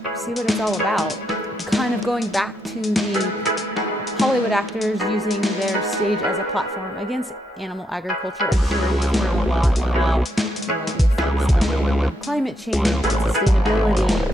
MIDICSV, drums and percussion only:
0, 0, Header, 1, 2, 480
1, 0, Start_track
1, 0, Key_signature, 4, "minor"
1, 0, Tempo, 618557
1, 855, Time_signature, 4, 2, 24, 8
1, 11116, End_track
2, 0, Start_track
2, 0, Title_t, "Drums"
2, 281, Note_on_c, 9, 42, 54
2, 359, Note_off_c, 9, 42, 0
2, 376, Note_on_c, 9, 38, 113
2, 376, Note_on_c, 9, 42, 68
2, 454, Note_off_c, 9, 38, 0
2, 454, Note_off_c, 9, 42, 0
2, 520, Note_on_c, 9, 42, 49
2, 570, Note_off_c, 9, 42, 0
2, 570, Note_on_c, 9, 42, 68
2, 648, Note_off_c, 9, 42, 0
2, 763, Note_on_c, 9, 40, 57
2, 763, Note_on_c, 9, 42, 56
2, 840, Note_off_c, 9, 40, 0
2, 840, Note_off_c, 9, 42, 0
2, 853, Note_on_c, 9, 36, 123
2, 857, Note_on_c, 9, 42, 67
2, 931, Note_off_c, 9, 36, 0
2, 935, Note_off_c, 9, 42, 0
2, 1002, Note_on_c, 9, 40, 52
2, 1080, Note_off_c, 9, 40, 0
2, 1237, Note_on_c, 9, 36, 112
2, 1243, Note_on_c, 9, 42, 54
2, 1315, Note_off_c, 9, 36, 0
2, 1321, Note_off_c, 9, 42, 0
2, 1338, Note_on_c, 9, 38, 116
2, 1338, Note_on_c, 9, 42, 70
2, 1416, Note_off_c, 9, 38, 0
2, 1416, Note_off_c, 9, 42, 0
2, 1573, Note_on_c, 9, 36, 106
2, 1650, Note_off_c, 9, 36, 0
2, 1721, Note_on_c, 9, 42, 54
2, 1799, Note_off_c, 9, 42, 0
2, 1813, Note_on_c, 9, 36, 66
2, 1817, Note_on_c, 9, 42, 66
2, 1891, Note_off_c, 9, 36, 0
2, 1894, Note_off_c, 9, 42, 0
2, 2057, Note_on_c, 9, 40, 37
2, 2135, Note_off_c, 9, 40, 0
2, 2202, Note_on_c, 9, 42, 55
2, 2280, Note_off_c, 9, 42, 0
2, 2296, Note_on_c, 9, 38, 117
2, 2296, Note_on_c, 9, 42, 66
2, 2374, Note_off_c, 9, 38, 0
2, 2374, Note_off_c, 9, 42, 0
2, 2439, Note_on_c, 9, 42, 50
2, 2488, Note_off_c, 9, 42, 0
2, 2488, Note_on_c, 9, 42, 67
2, 2565, Note_off_c, 9, 42, 0
2, 2682, Note_on_c, 9, 42, 57
2, 2759, Note_off_c, 9, 42, 0
2, 2774, Note_on_c, 9, 36, 126
2, 2777, Note_on_c, 9, 42, 69
2, 2851, Note_off_c, 9, 36, 0
2, 2854, Note_off_c, 9, 42, 0
2, 2922, Note_on_c, 9, 40, 51
2, 3000, Note_off_c, 9, 40, 0
2, 3159, Note_on_c, 9, 42, 54
2, 3237, Note_off_c, 9, 42, 0
2, 3256, Note_on_c, 9, 38, 124
2, 3256, Note_on_c, 9, 42, 67
2, 3333, Note_off_c, 9, 38, 0
2, 3333, Note_off_c, 9, 42, 0
2, 3637, Note_on_c, 9, 36, 105
2, 3714, Note_off_c, 9, 36, 0
2, 3735, Note_on_c, 9, 42, 66
2, 3813, Note_off_c, 9, 42, 0
2, 4118, Note_on_c, 9, 42, 53
2, 4196, Note_off_c, 9, 42, 0
2, 4216, Note_on_c, 9, 38, 124
2, 4216, Note_on_c, 9, 42, 68
2, 4294, Note_off_c, 9, 38, 0
2, 4294, Note_off_c, 9, 42, 0
2, 4359, Note_on_c, 9, 42, 51
2, 4407, Note_off_c, 9, 42, 0
2, 4407, Note_on_c, 9, 42, 68
2, 4484, Note_off_c, 9, 42, 0
2, 4601, Note_on_c, 9, 40, 54
2, 4601, Note_on_c, 9, 42, 55
2, 4678, Note_off_c, 9, 40, 0
2, 4678, Note_off_c, 9, 42, 0
2, 6612, Note_on_c, 9, 36, 123
2, 6616, Note_on_c, 9, 42, 73
2, 6616, Note_on_c, 9, 49, 105
2, 6689, Note_off_c, 9, 36, 0
2, 6693, Note_off_c, 9, 42, 0
2, 6693, Note_off_c, 9, 49, 0
2, 6759, Note_on_c, 9, 40, 56
2, 6837, Note_off_c, 9, 40, 0
2, 6998, Note_on_c, 9, 42, 57
2, 7076, Note_off_c, 9, 42, 0
2, 7094, Note_on_c, 9, 38, 118
2, 7094, Note_on_c, 9, 42, 67
2, 7171, Note_off_c, 9, 38, 0
2, 7171, Note_off_c, 9, 42, 0
2, 7476, Note_on_c, 9, 36, 102
2, 7478, Note_on_c, 9, 42, 56
2, 7554, Note_off_c, 9, 36, 0
2, 7555, Note_off_c, 9, 42, 0
2, 7572, Note_on_c, 9, 42, 68
2, 7650, Note_off_c, 9, 42, 0
2, 7958, Note_on_c, 9, 42, 57
2, 8036, Note_off_c, 9, 42, 0
2, 8052, Note_on_c, 9, 38, 113
2, 8052, Note_on_c, 9, 42, 66
2, 8129, Note_off_c, 9, 38, 0
2, 8129, Note_off_c, 9, 42, 0
2, 8196, Note_on_c, 9, 42, 51
2, 8244, Note_off_c, 9, 42, 0
2, 8244, Note_on_c, 9, 42, 66
2, 8322, Note_off_c, 9, 42, 0
2, 8438, Note_on_c, 9, 40, 56
2, 8438, Note_on_c, 9, 42, 58
2, 8515, Note_off_c, 9, 40, 0
2, 8515, Note_off_c, 9, 42, 0
2, 8532, Note_on_c, 9, 36, 127
2, 8534, Note_on_c, 9, 42, 72
2, 8609, Note_off_c, 9, 36, 0
2, 8612, Note_off_c, 9, 42, 0
2, 8679, Note_on_c, 9, 40, 54
2, 8756, Note_off_c, 9, 40, 0
2, 8916, Note_on_c, 9, 36, 112
2, 8917, Note_on_c, 9, 42, 57
2, 8993, Note_off_c, 9, 36, 0
2, 8995, Note_off_c, 9, 42, 0
2, 9012, Note_on_c, 9, 38, 123
2, 9012, Note_on_c, 9, 42, 69
2, 9090, Note_off_c, 9, 38, 0
2, 9090, Note_off_c, 9, 42, 0
2, 9493, Note_on_c, 9, 42, 67
2, 9571, Note_off_c, 9, 42, 0
2, 9877, Note_on_c, 9, 42, 57
2, 9954, Note_off_c, 9, 42, 0
2, 9972, Note_on_c, 9, 38, 120
2, 9972, Note_on_c, 9, 42, 68
2, 10050, Note_off_c, 9, 38, 0
2, 10050, Note_off_c, 9, 42, 0
2, 10117, Note_on_c, 9, 42, 53
2, 10166, Note_off_c, 9, 42, 0
2, 10166, Note_on_c, 9, 42, 68
2, 10243, Note_off_c, 9, 42, 0
2, 10359, Note_on_c, 9, 42, 58
2, 10437, Note_off_c, 9, 42, 0
2, 10450, Note_on_c, 9, 36, 127
2, 10453, Note_on_c, 9, 42, 71
2, 10527, Note_off_c, 9, 36, 0
2, 10531, Note_off_c, 9, 42, 0
2, 10597, Note_on_c, 9, 40, 52
2, 10675, Note_off_c, 9, 40, 0
2, 10838, Note_on_c, 9, 42, 57
2, 10915, Note_off_c, 9, 42, 0
2, 10933, Note_on_c, 9, 38, 127
2, 10933, Note_on_c, 9, 42, 69
2, 11011, Note_off_c, 9, 38, 0
2, 11011, Note_off_c, 9, 42, 0
2, 11116, End_track
0, 0, End_of_file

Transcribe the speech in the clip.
see what it's all about. Kind of going back to the Hollywood actors using their stage as a platform against animal agriculture. I'm sure you've heard a lot about, you know, the effects of it on climate change and sustainability